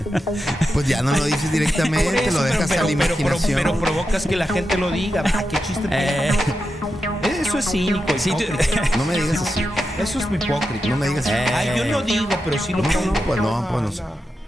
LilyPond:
<<
  \new Staff \with { instrumentName = "Synth arpeggio sound" } { \clef bass \time 4/4 \tempo 4 = 142 gis16 r16 gis16 r16 gis16 r16 a16 r16 fis16 r16 gis16 r16 gis16 r16 a16 r16 | gis16 r16 gis16 r16 gis16 r16 a16 r16 fis16 r16 gis16 r16 gis16 r16 a16 r16 | gis16 r16 gis16 r16 gis16 r16 a16 r16 fis16 r16 gis16 r16 gis16 r16 a16 r16 | gis16 r16 gis16 r16 gis16 r16 a16 r16 fis16 r16 gis16 gis16 a'16 gis16 gis'16 r16 |
gis16 r16 gis16 r16 gis16 r16 gis16 r16 fis16 r16 gis16 r16 gis16 r16 a16 r16 | gis16 r16 gis16 r16 gis16 r16 gis16 r16 fis16 r16 gis16 r16 gis16 r16 a16 r16 | gis16 r16 gis16 r16 gis16 r16 gis16 r16 fis16 r16 gis16 r16 gis16 r16 a16 r16 | gis16 r16 gis16 r16 gis16 r16 gis16 r16 fis16 r16 dis'16 r16 gis16 r16 gis16 r16 | }
  \new DrumStaff \with { instrumentName = "Drums" } \drummode { \time 4/4 r4 hc4 r4 hc4 | r4 hc4 r16 hc8. hc4 | r4 hc4 r4 hc4 | r4 hc4 r16 hc8. hc4 |
r4 hc4 r4 hc4 | r4 hc4 r16 hc8. hc4 | r4 hc4 r4 hc4 | r4 hc4 r16 hc8. hc4 | }
>>